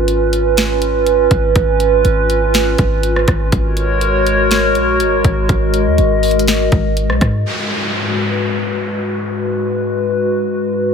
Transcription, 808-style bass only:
0.00 1.27 G#1 loud
1.31 1.55 G#1 loud
1.56 2.03 G#1 loud
2.05 2.76 G#1 loud
2.79 3.26 G#1 loud
3.28 3.52 G#1 loud
3.52 4.77 G#1 loud
4.75 5.01 A#1 loud
5.00 5.23 G#1 loud
5.25 5.48 G#1 loud
5.49 5.88 G#1 loud
5.86 5.98 D#2 loud
5.98 6.69 G#1 loud
6.72 7.11 G#1 loud
7.09 7.21 B1 loud
7.21 7.45 G#2 loud

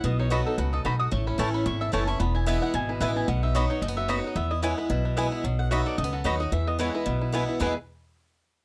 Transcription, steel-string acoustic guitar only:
0.04 0.56 B2 medium
0.30 0.57 F#3 medium
0.30 0.57 B3 medium
0.30 0.57 D#4 medium
0.30 0.57 F#4 medium
0.58 0.84 C#3 medium
0.85 1.11 G#2 medium
1.11 1.63 A2 medium
1.38 1.64 E3 medium
1.38 1.65 A3 medium
1.38 1.65 C#4 medium
1.38 1.65 E4 medium
1.66 2.18 E2 loud
1.92 2.07 E3 medium
1.92 2.07 A3 medium
1.92 2.08 C#4 medium
1.92 2.06 E4 medium
2.07 2.20 C#4 soft
2.07 2.19 E4 medium
2.20 2.72 E2 loud
2.46 2.73 E3 medium
2.46 2.73 G#3 medium
2.46 2.73 B3 loud
2.46 2.74 E4 medium
2.74 3.26 B2 loud
3.00 3.27 E3 medium
3.00 3.27 G#3 loud
3.00 3.27 B3 medium
3.00 3.28 E4 loud
3.28 3.80 B2 medium
3.55 3.81 F#3 loud
3.55 3.81 B3 medium
3.55 3.81 D#4 loud
3.55 3.82 F#4 loud
3.82 4.34 F#2 loud
4.08 4.35 F#3 medium
4.08 4.35 B3 medium
4.08 4.35 D#4 loud
4.08 4.36 F#4 medium
4.36 4.87 E2 medium
4.63 4.89 E3 medium
4.63 4.89 G#3 loud
4.63 4.89 B3 loud
4.63 4.90 E4 loud
4.90 5.42 B2 loud
5.17 5.43 E3 medium
5.17 5.43 G#3 loud
5.17 5.44 B3 loud
5.17 5.44 E4 loud
5.45 5.96 B2 medium
5.71 5.97 F#3 medium
5.71 5.97 B3 medium
5.71 5.98 D#4 medium
5.71 5.98 F#4 medium
5.98 6.50 F#2 medium
6.24 6.39 F#3 medium
6.24 6.40 B3 medium
6.24 6.40 D#4 medium
6.24 6.39 F#4 medium
6.40 6.53 D#4 medium
6.40 6.52 F#4 medium
6.52 7.04 E2 medium
6.79 7.05 E3 medium
6.79 7.05 G#3 medium
6.79 7.05 B3 medium
6.79 7.06 E4 medium
7.06 7.58 B2 medium
7.32 7.59 E3 medium
7.32 7.59 G#3 medium
7.32 7.59 B3 medium
7.32 7.60 E4 medium
7.60 7.72 E2 medium
7.60 7.72 B2 medium
7.60 7.72 E3 medium
7.60 7.73 G#3 loud
7.60 7.73 B3 medium
7.60 7.73 E4 medium

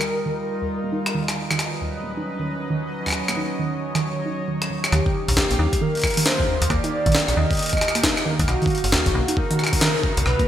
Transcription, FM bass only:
4.92 5.01 D#2 loud
5.28 5.40 A#1 medium
5.51 5.56 A#1 medium
5.59 5.67 D#2 loud
6.62 6.67 D#2 medium
6.70 6.79 D#2 loud
7.06 7.18 A#1 medium
7.28 7.34 A#1 medium
7.37 7.45 D#2 loud
8.39 8.45 D#2 medium
8.48 8.56 B1 loud
8.84 8.95 F#1 medium
9.06 9.11 F#1 medium
9.15 9.23 B1 loud
10.17 10.22 B1 medium
10.26 10.34 B1 loud

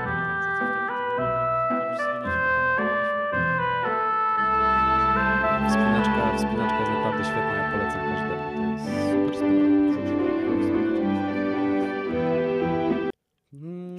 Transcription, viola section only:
0.61 1.03 B3 soft
1.72 2.11 B3 soft
2.79 3.18 A3 soft
3.85 4.24 A3 soft
4.38 5.40 A3 soft
5.44 6.53 A3 medium
6.55 7.11 A3 soft
7.12 7.69 A3 soft
7.71 8.63 A3 soft
8.85 9.11 D4 soft
9.12 9.40 G4 soft
9.40 9.67 D4 soft
9.66 9.94 G4 soft
9.94 10.19 D4 soft
10.21 10.48 F#4 soft
10.47 10.75 D4 soft
10.74 11.02 F#4 soft
11.01 11.27 D4 soft
11.29 11.56 G4 soft
11.55 11.82 D4 soft
11.82 12.09 G4 soft
12.09 12.34 E4 soft
12.35 12.62 G4 soft
12.63 12.89 E4 soft
12.89 13.10 G4 soft

